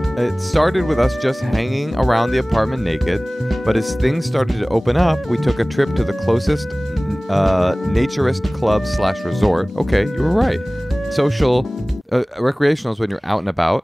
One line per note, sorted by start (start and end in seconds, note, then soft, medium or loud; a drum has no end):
0.00 0.11 D2 loud
0.00 0.78 A3 medium
0.00 0.80 C#4 medium
0.00 0.78 D4 medium
0.00 0.79 F#4 medium
0.00 0.81 A4 loud
0.00 0.79 B4 medium
0.00 0.81 C#5 loud
0.04 kick loud
0.04 closed hi-hat medium
0.04 shaker medium
0.18 closed hi-hat soft
0.18 shaker medium
0.29 0.46 F#2 loud
0.29 open hi-hat medium
0.29 shaker medium
0.43 closed hi-hat medium
0.43 shaker medium
0.54 0.71 D2 medium
0.54 kick loud
0.54 snare loud
0.54 high conga medium
0.54 shaker medium
0.67 closed hi-hat soft
0.67 high conga medium
0.67 shaker medium
0.78 1.13 B1 loud
0.78 1.28 A3 medium
0.78 1.28 B3 medium
0.78 1.28 D4 medium
0.78 1.28 F#4 medium
0.78 1.28 B4 loud
0.78 1.76 D5 loud
0.78 open hi-hat medium
0.78 low conga medium
0.78 shaker medium
0.92 closed hi-hat soft
0.92 shaker medium
1.03 kick loud
1.03 closed hi-hat medium
1.03 muted conga soft
1.03 shaker medium
1.17 closed hi-hat soft
1.17 shaker medium
1.28 open hi-hat medium
1.28 shaker medium
1.41 1.50 B2 loud
1.41 1.80 A3 medium
1.41 1.80 B3 medium
1.41 1.80 D4 medium
1.41 1.81 F#4 medium
1.41 1.47 C#5 medium
1.41 closed hi-hat medium
1.41 shaker medium
1.49 1.84 D5 loud
1.53 kick loud
1.53 snare loud
1.53 muted conga soft
1.53 shaker medium
1.67 1.74 A2 medium
1.67 closed hi-hat soft
1.67 muted conga soft
1.67 high conga medium
1.67 shaker medium
1.78 open hi-hat medium
1.91 2.09 B1 medium
1.91 2.70 A3 medium
1.91 2.70 B3 medium
1.91 2.70 D4 medium
1.91 2.70 F#4 medium
1.91 2.71 B4 medium
1.91 closed hi-hat soft
1.91 high conga medium
1.91 low conga medium
1.91 shaker medium
2.03 2.43 B4 loud
2.03 kick loud
2.03 closed hi-hat medium
2.03 shaker medium
2.17 closed hi-hat soft
2.17 shaker medium
2.27 2.44 B1 loud
2.27 open hi-hat medium
2.27 shaker medium
2.41 2.78 A4 loud
2.41 closed hi-hat medium
2.41 shaker medium
2.52 2.69 D2 loud
2.52 kick loud
2.52 snare loud
2.52 high conga medium
2.52 shaker medium
2.65 closed hi-hat soft
2.65 muted conga soft
2.65 high conga medium
2.65 shaker medium
2.76 2.94 A#1 medium
2.76 4.74 B4 loud
2.76 open hi-hat medium
2.76 low conga medium
2.76 shaker medium
2.90 closed hi-hat soft
2.90 shaker medium
3.01 3.18 B1 loud
3.01 3.42 A3 medium
3.01 3.42 B3 medium
3.01 3.42 D4 medium
3.01 3.42 F#4 medium
3.01 3.42 B4 medium
3.01 kick loud
3.01 closed hi-hat medium
3.01 muted conga soft
3.01 low conga medium
3.01 shaker medium
3.14 closed hi-hat soft
3.14 shaker medium
3.26 open hi-hat medium
3.26 shaker medium
3.40 3.47 B2 loud
3.40 closed hi-hat medium
3.40 shaker medium
3.50 3.71 A3 medium
3.50 3.71 B3 medium
3.50 3.71 D4 medium
3.50 3.71 F#4 medium
3.50 3.72 B4 loud
3.50 kick loud
3.50 snare loud
3.50 shaker medium
3.64 3.72 B1 medium
3.64 closed hi-hat soft
3.64 muted conga soft
3.64 high conga medium
3.64 shaker medium
3.75 4.55 A3 medium
3.75 4.55 B3 medium
3.75 4.56 D4 medium
3.75 4.56 F#4 medium
3.75 3.82 A#4 medium
3.75 open hi-hat medium
3.75 shaker medium
3.83 4.59 B4 medium
3.89 3.97 B1 medium
3.89 closed hi-hat medium
3.89 high conga medium
3.89 low conga medium
3.89 shaker soft
4.00 4.10 B2 loud
4.00 kick loud
4.00 closed hi-hat medium
4.00 shaker medium
4.14 closed hi-hat soft
4.14 shaker medium
4.24 4.35 B2 loud
4.24 open hi-hat medium
4.24 shaker medium
4.39 4.46 A2 medium
4.39 closed hi-hat medium
4.39 shaker medium
4.49 4.59 B2 medium
4.49 4.73 F#5 medium
4.49 kick loud
4.49 snare loud
4.49 high conga medium
4.49 shaker medium
4.62 4.71 B1 medium
4.62 closed hi-hat soft
4.62 muted conga soft
4.62 high conga medium
4.62 shaker medium
4.74 4.97 D5 medium
4.74 open hi-hat medium
4.74 low conga medium
4.74 shaker medium
4.88 4.96 C#2 loud
4.88 closed hi-hat soft
4.88 shaker medium
4.98 5.16 D2 loud
4.98 5.29 F#3 medium
4.98 5.29 A3 medium
4.98 5.29 C#4 medium
4.98 5.30 D4 medium
4.98 5.30 A4 medium
4.98 5.26 C#5 loud
4.98 kick loud
4.98 closed hi-hat medium
4.98 shaker medium
5.13 closed hi-hat soft
5.13 shaker medium
5.23 5.73 A4 loud
5.23 open hi-hat medium
5.23 shaker soft
5.38 5.45 D3 medium
5.38 5.76 F#3 medium
5.38 5.76 A3 medium
5.38 5.76 C#4 medium
5.38 5.77 D4 medium
5.38 5.77 A4 medium
5.38 closed hi-hat medium
5.38 shaker medium
5.49 kick loud
5.49 snare loud
5.49 shaker medium
5.62 5.70 D2 medium
5.62 closed hi-hat soft
5.62 muted conga soft
5.62 high conga medium
5.62 shaker medium
5.73 5.99 A4 medium
5.73 open hi-hat medium
5.86 6.04 D2 loud
5.86 6.65 F#3 medium
5.86 6.66 A3 medium
5.86 6.66 C#4 medium
5.86 6.66 D4 medium
5.86 6.66 A4 medium
5.86 closed hi-hat soft
5.86 high conga medium
5.86 low conga medium
5.86 shaker soft
5.97 6.49 C#5 loud
5.97 kick loud
5.97 closed hi-hat medium
5.97 muted conga soft
5.97 shaker medium
6.12 closed hi-hat medium
6.12 shaker medium
6.22 6.39 F#2 loud
6.22 open hi-hat medium
6.22 shaker medium
6.36 closed hi-hat medium
6.36 shaker medium
6.47 6.64 D2 loud
6.47 6.98 B4 loud
6.47 kick loud
6.47 snare loud
6.47 high conga medium
6.47 shaker medium
6.60 closed hi-hat soft
6.60 muted conga soft
6.60 high conga medium
6.60 shaker medium
6.71 6.89 C#2 loud
6.71 open hi-hat medium
6.71 low conga medium
6.71 shaker medium
6.85 closed hi-hat medium
6.85 shaker medium
6.96 7.14 D2 loud
6.96 7.37 F#3 medium
6.96 7.37 A3 medium
6.96 7.37 C#4 medium
6.96 7.38 D4 medium
6.96 8.70 A4 loud
6.96 7.38 A4 medium
6.96 kick loud
6.96 closed hi-hat medium
6.96 muted conga soft
6.96 shaker medium
7.10 closed hi-hat soft
7.10 shaker medium
7.21 open hi-hat medium
7.21 shaker medium
7.35 7.42 D3 loud
7.35 closed hi-hat medium
7.35 shaker medium
7.46 7.66 F#3 medium
7.46 7.66 A3 medium
7.46 7.66 C#4 medium
7.46 7.66 D4 medium
7.46 7.67 A4 medium
7.46 kick loud
7.46 snare loud
7.46 muted conga soft
7.46 shaker medium
7.59 7.67 D2 loud
7.59 closed hi-hat soft
7.59 muted conga soft
7.59 high conga medium
7.59 shaker medium
7.70 8.50 F#3 medium
7.70 8.50 A3 medium
7.70 8.51 C#4 medium
7.70 8.51 D4 medium
7.70 8.51 A4 medium
7.70 open hi-hat medium
7.84 8.02 D2 loud
7.84 closed hi-hat medium
7.84 high conga medium
7.84 low conga medium
7.84 shaker medium
7.95 kick loud
7.95 closed hi-hat medium
7.95 shaker medium
8.08 closed hi-hat soft
8.08 muted conga soft
8.08 shaker medium
8.19 8.37 F#2 loud
8.19 open hi-hat medium
8.19 shaker medium
8.33 closed hi-hat medium
8.33 shaker medium
8.44 8.61 D2 medium
8.44 kick loud
8.44 snare loud
8.44 muted conga soft
8.44 high conga medium
8.44 shaker medium
8.57 closed hi-hat soft
8.57 muted conga soft
8.57 high conga medium
8.57 shaker medium
8.68 9.03 B1 loud
8.68 9.18 F#3 medium
8.68 9.18 A3 medium
8.68 9.18 B3 medium
8.68 9.19 D4 medium
8.68 9.19 A4 loud
8.68 9.66 D5 loud
8.68 open hi-hat medium
8.68 low conga medium
8.68 shaker medium
8.82 closed hi-hat soft
8.82 shaker medium
8.93 kick loud
8.93 closed hi-hat medium
8.93 muted conga soft
8.93 shaker medium
9.07 closed hi-hat soft
9.07 shaker medium
9.18 open hi-hat medium
9.18 shaker medium
9.31 9.40 B2 loud
9.31 9.70 F#3 medium
9.31 9.70 A3 medium
9.31 9.70 B3 medium
9.31 9.71 D4 medium
9.31 9.71 B4 medium
9.31 closed hi-hat medium
9.31 shaker medium
9.43 kick loud
9.43 snare loud
9.43 shaker medium
9.57 9.64 F#2 medium
9.57 closed hi-hat soft
9.57 high conga medium
9.57 shaker medium
9.68 open hi-hat medium
9.81 9.99 B1 loud
9.81 10.60 F#3 medium
9.81 10.60 A3 medium
9.81 10.60 B3 medium
9.81 10.60 D4 medium
9.81 10.60 A4 medium
9.81 closed hi-hat medium
9.81 high conga medium
9.81 low conga medium
9.81 shaker medium
9.92 10.38 B4 loud
9.92 kick loud
9.92 closed hi-hat medium
9.92 muted conga soft
9.92 shaker medium
10.06 closed hi-hat soft
10.06 shaker medium
10.17 10.34 B1 loud
10.17 open hi-hat medium
10.17 shaker medium
10.31 closed hi-hat medium
10.31 shaker medium
10.40 10.58 E2 loud
10.40 10.92 B4 loud
10.40 kick loud
10.40 snare loud
10.40 high conga medium
10.40 shaker medium
10.54 closed hi-hat soft
10.54 high conga medium
10.54 shaker medium
10.65 10.91 G#1 loud
10.65 open hi-hat medium
10.65 low conga medium
10.65 shaker medium
10.79 closed hi-hat soft
10.79 shaker medium
10.90 11.08 A1 loud
10.90 11.31 G3 medium
10.90 11.31 A3 medium
10.90 11.31 C#4 medium
10.90 11.32 E4 medium
10.90 11.32 A4 medium
10.90 11.40 C#5 loud
10.90 kick loud
10.90 closed hi-hat medium
10.90 muted conga soft
10.90 low conga medium
10.90 shaker medium
11.03 closed hi-hat soft
11.03 muted conga soft
11.03 shaker medium
11.14 open hi-hat medium
11.14 shaker medium
11.29 11.37 A2 medium
11.29 closed hi-hat medium
11.29 shaker medium
11.39 11.60 G3 medium
11.39 11.60 A3 medium
11.39 11.60 C#4 medium
11.39 11.61 E4 medium
11.39 11.61 F#4 medium
11.39 kick loud
11.39 snare loud
11.39 shaker medium
11.52 11.61 A1 medium
11.52 closed hi-hat soft
11.52 muted conga soft
11.52 high conga medium
11.52 shaker medium
11.64 12.01 G3 medium
11.64 12.01 A3 medium
11.64 12.01 C#4 medium
11.64 12.01 E4 medium
11.64 12.01 A4 medium
11.64 open hi-hat medium
11.77 11.86 A1 loud
11.77 closed hi-hat soft
11.77 high conga medium
11.77 low conga medium
11.77 shaker medium
11.88 kick loud
11.88 closed hi-hat medium
11.88 muted conga soft
11.88 shaker medium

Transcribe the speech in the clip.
It started with us just hanging around the apartment naked, but as things started to open up, we took a trip to the closest uh, naturist club slash resort. Okay, you were right. Social, uh, recreational is when you're out and about.